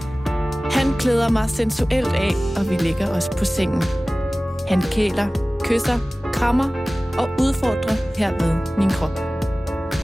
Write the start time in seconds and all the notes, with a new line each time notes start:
Already playing: D3 A3 D4 F4 A4
0.01 C2, closed hi-hat
0.14 floor tom
0.25 D2 D3 G3 D4 F4 A4, kick, closed hi-hat
0.52 closed hi-hat
0.63 D2 D4 F4 A4
0.77 D2, kick, snare, closed hi-hat
1.03 closed hi-hat
1.28 kick, closed hi-hat
1.54 closed hi-hat, floor tom
1.79 D2, kick, closed hi-hat, high tom
2.03 E2 D4 F4 A4, closed hi-hat, mid tom
2.17 floor tom
2.29 F1 C4 F4 G4 A4, kick, closed hi-hat, crash
2.55 A4, closed hi-hat
2.67 C4 F4 C5
2.80 F1 C5, kick, snare, closed hi-hat
3.05 C4 F4 A4 D5, closed hi-hat
3.32 F1 C5, kick, closed hi-hat
3.56 C4 F4 A4, closed hi-hat, floor tom
3.70 C5
3.82 E1, kick, snare, closed hi-hat
4.07 F1 C#4 F4 G#4 C#5, kick, closed hi-hat
4.21 floor tom
4.33 F1, closed hi-hat
4.59 closed hi-hat
4.70 F1 C#4 F4 G4
4.84 F1 A#4, kick, snare, closed hi-hat
5.08 C#4 F4 G#4 A#4, closed hi-hat
5.35 kick, closed hi-hat
5.60 C#4 F4 G#4, closed hi-hat, floor tom
5.85 C#2, kick, snare, closed hi-hat
6.11 G1, closed hi-hat
6.23 C#4 F4 G#4, floor tom
6.36 F1 C4 F4 A4, kick, closed hi-hat
6.63 closed hi-hat
6.74 C4 F4 A4
6.87 F1, kick, snare, closed hi-hat
7.12 C4 F4 A4, closed hi-hat
7.39 F1, kick, closed hi-hat
7.63 C4 F4 C5, closed hi-hat, floor tom
7.89 E1, kick, snare, closed hi-hat
8.15 F1, closed hi-hat
8.26 C4 F4 A4, floor tom
8.39 E1 E3 C#4 E4 A4, kick, closed hi-hat
8.66 closed hi-hat
8.77 E1 C#4 E4 A4
8.91 E1, kick, snare, closed hi-hat
9.15 C#4 E4 A4, closed hi-hat
9.42 kick, closed hi-hat
9.66 C#4 E4 A4, closed hi-hat, floor tom
9.92 E1, kick, snare, closed hi-hat